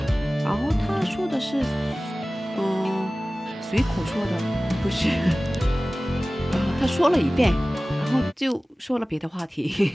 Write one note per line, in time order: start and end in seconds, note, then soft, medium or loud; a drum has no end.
0.00 0.10 E4 medium
0.00 0.12 E4 medium
0.00 0.09 C#5 medium
0.07 0.21 D2 medium
0.07 1.60 D3 medium
0.07 1.00 F3 medium
0.07 1.64 A3 medium
0.07 1.61 D4 loud
0.07 0.72 D5 medium
0.07 1.90 A5 medium
0.07 kick loud
0.07 closed hi-hat medium
0.12 1.00 E4 loud
0.22 0.50 D3 medium
0.40 closed hi-hat medium
0.53 0.67 D2 medium
0.70 0.97 G#2 medium
0.70 1.01 F5 medium
0.70 kick medium
0.70 closed hi-hat medium
1.00 1.93 D3 medium
1.00 1.92 F3 medium
1.00 1.96 A3 medium
1.00 1.96 E4 medium
1.00 1.31 F5 medium
1.00 snare loud
1.00 closed hi-hat medium
1.31 1.63 E5 medium
1.31 closed hi-hat medium
1.61 1.89 D2 medium
1.61 1.92 D3 medium
1.61 1.94 A3 medium
1.61 1.92 D4 medium
1.61 1.91 F4 medium
1.61 1.90 D5 medium
1.61 closed hi-hat medium
1.91 3.44 E3 medium
1.91 3.45 A3 loud
1.91 3.75 A4 medium
1.91 3.74 B4 medium
1.91 2.23 F#5 loud
1.91 3.74 B5 loud
1.96 3.46 B3 loud
1.96 3.45 E4 loud
2.23 2.52 E5 medium
2.56 2.87 E5 medium
2.85 3.77 E3 medium
2.85 3.76 A3 medium
2.85 3.76 B3 medium
2.85 3.75 E4 medium
2.85 3.50 A5 medium
3.46 3.76 E3 medium
3.46 3.76 A3 medium
3.46 3.76 B3 medium
3.46 3.75 E4 medium
3.75 4.04 A1 loud
3.75 4.05 A2 loud
3.75 4.05 E3 loud
3.75 4.07 A3 loud
3.75 4.07 B3 loud
3.75 4.07 E4 loud
3.75 5.59 A4 medium
3.75 4.11 A4 loud
3.75 5.58 B4 medium
3.75 5.59 E5 medium
3.75 5.59 B5 medium
3.75 5.57 B5 medium
3.75 kick loud
3.75 crash loud
3.75 ride medium
3.75 shaker loud
3.93 shaker soft
4.06 4.37 A2 medium
4.06 4.37 E3 medium
4.06 4.38 A3 medium
4.06 4.38 B3 loud
4.06 4.38 E4 loud
4.06 4.40 D5 medium
4.06 ride medium
4.11 4.42 A4 medium
4.23 4.50 A2 medium
4.23 shaker soft
4.38 4.69 A2 medium
4.38 4.69 E3 medium
4.38 4.70 A3 medium
4.38 4.71 B3 medium
4.38 4.71 E4 medium
4.38 4.97 E5 loud
4.38 ride medium
4.38 shaker loud
4.42 4.71 A4 medium
4.54 4.94 B1 medium
4.70 4.99 A2 medium
4.70 5.00 E3 medium
4.70 5.00 A3 medium
4.70 5.01 B3 medium
4.70 5.01 E4 medium
4.70 5.01 A4 medium
4.70 snare loud
4.70 ride medium
4.70 shaker soft
4.98 5.33 E2 loud
4.98 5.28 A2 medium
4.98 5.29 E3 medium
4.98 5.29 A3 medium
4.98 5.29 B3 medium
4.98 5.29 E4 loud
4.98 5.33 A4 loud
4.98 5.31 E5 loud
4.98 ride medium
4.98 shaker loud
5.29 5.57 F#1 medium
5.29 5.59 A2 medium
5.29 5.59 E3 medium
5.29 5.60 A3 medium
5.29 5.59 B3 medium
5.29 5.59 E4 medium
5.29 5.59 C#5 medium
5.29 ride medium
5.29 shaker soft
5.33 5.64 A4 medium
5.59 5.88 F1 medium
5.59 5.90 F2 loud
5.59 5.91 C3 loud
5.59 5.91 F3 medium
5.59 5.92 A3 loud
5.59 7.42 C4 medium
5.59 5.92 C4 loud
5.59 5.93 F4 loud
5.59 7.42 G4 medium
5.59 6.17 B4 medium
5.59 8.33 A5 medium
5.59 7.41 E6 loud
5.59 kick loud
5.59 ride medium
5.59 shaker loud
5.65 5.92 G4 loud
5.77 shaker soft
5.91 6.21 F2 medium
5.91 6.21 C3 medium
5.91 6.22 F3 medium
5.91 6.23 A3 medium
5.91 6.22 C4 medium
5.91 6.23 F4 medium
5.91 6.23 G4 medium
5.91 ride medium
6.08 6.21 F1 medium
6.21 6.50 F2 medium
6.21 6.50 C3 medium
6.21 6.51 F3 medium
6.21 6.52 A3 loud
6.21 6.52 C4 medium
6.21 6.52 F4 medium
6.21 6.53 G4 medium
6.21 6.53 A4 medium
6.21 ride medium
6.21 shaker loud
6.39 6.78 F1 medium
6.51 6.81 F2 medium
6.51 6.82 C3 medium
6.51 6.82 F3 medium
6.51 6.83 A3 medium
6.51 6.83 C4 medium
6.51 6.84 F4 medium
6.51 6.84 G4 medium
6.51 7.17 C5 medium
6.51 snare loud
6.51 ride medium
6.51 shaker soft
6.82 7.12 F2 medium
6.82 6.97 F2 loud
6.82 7.12 C3 medium
6.82 7.13 F3 medium
6.82 7.14 A3 medium
6.82 7.14 C4 medium
6.82 7.14 F4 medium
6.82 7.16 G4 loud
6.82 ride medium
6.82 shaker medium
7.13 7.43 F2 medium
7.13 7.45 F2 medium
7.13 7.43 C3 medium
7.13 7.43 F3 medium
7.13 7.43 A3 medium
7.13 7.44 C4 medium
7.13 7.44 F4 medium
7.13 7.44 G4 medium
7.13 ride medium
7.42 7.72 D2 loud
7.42 7.73 D3 loud
7.42 7.74 E3 loud
7.42 7.74 A3 loud
7.42 8.33 D4 medium
7.42 7.75 D4 loud
7.42 8.33 F#4 medium
7.42 7.76 F#4 loud
7.42 8.33 E5 medium
7.42 kick loud
7.42 ride loud
7.42 shaker medium
7.47 8.33 D6 medium
7.62 shaker soft
7.74 8.06 D3 medium
7.74 8.04 E3 medium
7.74 8.06 A3 medium
7.74 8.07 D4 medium
7.74 8.08 F#4 medium
7.74 8.04 C#5 medium
7.74 ride medium
7.90 8.17 D3 medium
8.04 8.33 D3 medium
8.04 8.33 E3 medium
8.04 8.33 A3 medium
8.04 8.33 D4 medium
8.04 8.33 D5 medium
8.04 ride medium
8.04 shaker medium
8.08 8.33 F#4 medium
8.21 8.33 F#2 medium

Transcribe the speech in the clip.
然后她说的是，嗯、随口说的，不是，呃，她说了一遍，然后就说了别的话题，